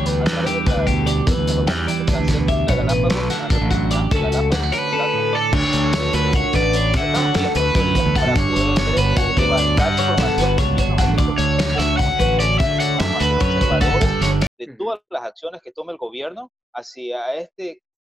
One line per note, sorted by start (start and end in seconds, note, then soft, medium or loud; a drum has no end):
0.00 0.26 D2 medium
0.00 1.25 E2 medium
0.00 0.46 E3 medium
0.00 0.26 G3 medium
0.00 0.67 D4 soft
0.00 1.06 G4 medium
0.06 0.46 B4 medium
0.06 closed hi-hat medium
0.26 0.43 E2 medium
0.26 1.67 G3 medium
0.26 snare loud
0.26 closed hi-hat medium
0.46 1.25 E3 medium
0.46 0.66 G4 medium
0.46 closed hi-hat medium
0.66 0.75 D2 medium
0.66 1.30 D4 medium
0.66 0.87 B4 medium
0.66 kick loud
0.66 closed hi-hat medium
0.76 1.20 D2 medium
0.87 1.25 B2 medium
0.87 1.07 G4 medium
0.87 kick medium
0.87 closed hi-hat medium
1.06 1.25 G4 medium
1.06 1.27 D5 medium
1.06 closed hi-hat medium
1.27 2.66 E2 medium
1.27 1.36 E2 loud
1.27 1.67 B4 medium
1.27 kick loud
1.27 closed hi-hat medium
1.38 1.68 D2 medium
1.47 closed hi-hat medium
1.67 1.85 E2 medium
1.67 2.69 G3 medium
1.67 1.88 G5 medium
1.67 snare loud
1.67 closed hi-hat medium
1.87 2.67 E3 medium
1.87 2.08 D5 medium
1.87 closed hi-hat medium
2.07 2.17 D2 medium
2.07 3.52 D4 medium
2.07 2.48 B4 medium
2.07 kick medium
2.07 closed hi-hat medium
2.19 2.63 D2 medium
2.28 2.66 B2 medium
2.28 kick medium
2.28 snare soft
2.28 closed hi-hat medium
2.48 2.67 G4 medium
2.48 2.69 E5 medium
2.48 kick medium
2.48 closed hi-hat medium
2.68 2.78 B1 loud
2.68 3.30 B2 medium
2.68 2.89 C#5 medium
2.68 kick loud
2.68 closed hi-hat medium
2.80 3.10 A1 medium
2.89 3.30 B4 medium
2.89 closed hi-hat medium
3.10 3.27 B1 medium
3.10 4.14 A3 medium
3.10 snare loud
3.10 closed hi-hat medium
3.30 4.11 D3 medium
3.30 3.51 F#4 medium
3.30 snare soft
3.30 closed hi-hat medium
3.50 3.59 A1 medium
3.50 4.15 D4 medium
3.50 3.70 A4 medium
3.50 kick loud
3.50 closed hi-hat medium
3.61 4.05 A1 medium
3.71 4.09 F#2 medium
3.71 3.91 F#4 medium
3.71 kick medium
3.71 closed hi-hat medium
3.91 4.10 G4 medium
3.91 4.11 D5 medium
3.91 closed hi-hat medium
4.11 4.20 D2 loud
4.11 4.52 A3 medium
4.11 4.93 C#4 medium
4.11 4.52 A4 medium
4.11 kick loud
4.11 closed hi-hat medium
4.16 5.34 F#4 medium
4.22 4.52 C#2 medium
4.32 closed hi-hat medium
4.52 4.69 D2 medium
4.52 4.63 G3 medium
4.52 4.72 F#5 medium
4.52 snare loud
4.52 closed hi-hat medium
4.63 5.54 A3 medium
4.72 5.72 D3 medium
4.72 5.35 B4 medium
4.72 4.92 C#5 medium
4.72 closed hi-hat medium
4.93 5.51 C#4 medium
4.93 5.33 A4 medium
5.14 5.53 A2 medium
5.33 5.51 A4 medium
5.33 5.55 A4 medium
5.33 5.53 D5 medium
5.53 5.62 D2 loud
5.53 6.94 D2 medium
5.53 5.94 D4 loud
5.53 5.94 C#5 medium
5.53 kick loud
5.53 crash loud
5.73 6.08 D2 medium
5.73 7.15 D3 medium
5.73 closed hi-hat medium
5.93 7.36 A3 medium
5.93 6.34 C#5 medium
5.93 6.14 C#5 medium
5.93 snare loud
5.93 closed hi-hat medium
6.13 6.31 D2 medium
6.13 6.56 F#4 medium
6.13 6.35 B4 medium
6.13 closed hi-hat medium
6.33 6.42 C#2 loud
6.33 6.76 D4 medium
6.33 6.55 C#5 medium
6.33 6.54 F#5 medium
6.33 kick loud
6.33 closed hi-hat medium
6.53 6.96 A1 medium
6.53 7.56 F#4 medium
6.53 6.74 B4 medium
6.53 6.96 D5 medium
6.53 kick medium
6.53 snare soft
6.53 closed hi-hat medium
6.73 7.99 D4 medium
6.73 6.95 C#5 medium
6.73 closed hi-hat medium
6.94 7.75 D2 medium
6.94 7.29 D3 loud
6.94 7.15 E5 medium
6.94 7.52 F#5 loud
6.94 kick loud
6.94 closed hi-hat medium
7.15 8.57 D3 medium
7.15 7.35 C#5 medium
7.15 snare soft
7.15 closed hi-hat medium
7.34 7.44 F#2 medium
7.34 8.40 A3 medium
7.34 7.55 A4 medium
7.34 snare loud
7.34 closed hi-hat medium
7.55 7.73 D2 medium
7.55 8.40 F#4 medium
7.55 7.76 B4 medium
7.55 8.18 B4 loud
7.55 closed hi-hat medium
7.75 7.95 D2 medium
7.75 7.92 F#2 medium
7.75 8.16 C#5 medium
7.75 kick loud
7.75 closed hi-hat medium
7.95 8.15 E2 medium
7.95 kick medium
7.95 closed hi-hat medium
8.05 8.23 D2 medium
8.15 8.35 F#2 medium
8.15 8.37 A4 medium
8.15 8.36 F#5 medium
8.15 kick medium
8.15 snare soft
8.15 closed hi-hat medium
8.25 8.34 B2 medium
8.35 8.44 G1 loud
8.35 9.75 G2 medium
8.35 8.76 D4 medium
8.35 8.75 C#5 medium
8.35 kick loud
8.35 closed hi-hat medium
8.56 8.91 G1 medium
8.56 9.97 D3 medium
8.56 closed hi-hat medium
8.76 9.76 B3 medium
8.76 9.17 C#5 medium
8.76 8.96 C#5 medium
8.76 snare loud
8.76 closed hi-hat medium
8.97 9.14 G1 medium
8.97 9.38 F#4 medium
8.97 9.17 B4 medium
8.97 closed hi-hat medium
9.16 9.25 F#1 medium
9.16 9.59 D4 medium
9.16 9.36 C#5 medium
9.16 9.37 F#5 medium
9.16 kick loud
9.16 closed hi-hat loud
9.37 9.78 D2 medium
9.37 9.82 F#4 medium
9.37 9.58 B4 medium
9.37 9.79 D5 medium
9.37 kick medium
9.37 closed hi-hat medium
9.57 10.59 D4 medium
9.57 9.78 C#5 medium
9.57 closed hi-hat medium
9.77 10.13 G2 medium
9.77 11.17 G2 medium
9.77 9.98 D5 medium
9.77 10.55 F#5 medium
9.77 kick loud
9.77 closed hi-hat loud
9.97 11.39 D3 medium
9.97 10.18 C#5 medium
9.97 closed hi-hat medium
10.17 10.26 B1 medium
10.17 11.17 B3 medium
10.17 10.39 A4 medium
10.17 snare loud
10.17 closed hi-hat medium
10.37 10.55 G1 medium
10.37 10.79 F#4 medium
10.37 10.58 B4 medium
10.37 snare soft
10.37 closed hi-hat medium
10.58 10.76 C#2 medium
10.58 10.98 D4 medium
10.58 10.98 C#5 medium
10.58 kick loud
10.58 snare soft
10.58 closed hi-hat medium
10.78 11.62 F#4 medium
10.78 kick medium
10.78 closed hi-hat medium
10.88 11.06 G1 medium
10.98 12.01 D4 medium
10.98 11.17 F#5 medium
10.98 kick medium
10.98 snare soft
10.98 closed hi-hat medium
11.08 11.17 A1 medium
11.18 11.27 D2 loud
11.18 12.59 D2 medium
11.18 11.59 D5 medium
11.18 kick loud
11.18 closed hi-hat medium
11.38 11.74 D2 medium
11.38 12.79 D3 medium
11.38 11.80 C#5 medium
11.38 closed hi-hat medium
11.59 11.69 G3 medium
11.59 11.99 C#5 medium
11.59 snare loud
11.59 closed hi-hat medium
11.69 12.60 A3 medium
11.78 11.96 D2 medium
11.78 12.20 F#4 medium
11.78 11.97 E5 loud
11.78 snare soft
11.78 closed hi-hat medium
11.97 12.08 C#2 medium
11.97 12.38 C#4 medium
11.97 12.36 F#5 medium
11.97 12.19 F#5 medium
11.97 kick loud
11.97 closed hi-hat loud
12.19 12.61 A1 medium
12.19 13.21 F#4 medium
12.19 12.40 B4 medium
12.19 kick medium
12.19 closed hi-hat medium
12.39 12.57 C#4 medium
12.39 12.60 C#5 medium
12.39 12.58 D5 loud
12.39 closed hi-hat medium
12.59 14.01 D2 medium
12.59 12.95 D3 loud
12.59 12.79 E5 loud
12.59 12.80 E5 medium
12.59 kick loud
12.59 closed hi-hat loud
12.80 14.20 D3 medium
12.80 13.01 C#5 medium
12.80 13.00 F#5 medium
12.80 closed hi-hat medium
13.00 13.09 F#2 medium
13.00 14.04 A3 medium
13.00 13.21 A4 medium
13.00 13.21 E5 medium
13.00 snare loud
13.00 closed hi-hat medium
13.20 13.38 D2 medium
13.20 13.62 F#4 medium
13.20 13.81 B4 loud
13.20 13.40 B4 medium
13.20 closed hi-hat medium
13.40 13.58 F#2 medium
13.40 13.80 C#4 medium
13.40 13.81 C#5 medium
13.40 kick loud
13.40 closed hi-hat medium
13.61 14.04 F#4 medium
13.61 kick medium
13.61 closed hi-hat medium
13.71 13.89 D2 medium
13.81 13.99 C#4 medium
13.81 14.23 A4 medium
13.81 14.02 F#5 medium
13.81 kick medium
13.81 snare soft
13.81 closed hi-hat medium
13.91 14.00 G#1 medium
14.01 14.10 G1 loud
14.01 14.47 G2 medium
14.01 14.42 D5 loud
14.01 kick loud
14.01 closed hi-hat medium
14.21 14.47 G1 medium
14.21 14.47 D3 medium
14.21 14.28 C#5 medium
14.21 snare soft
14.21 closed hi-hat medium
14.41 14.47 B3 medium
14.41 14.47 C#5 medium
14.41 14.47 D5 medium
14.41 snare loud
14.41 closed hi-hat medium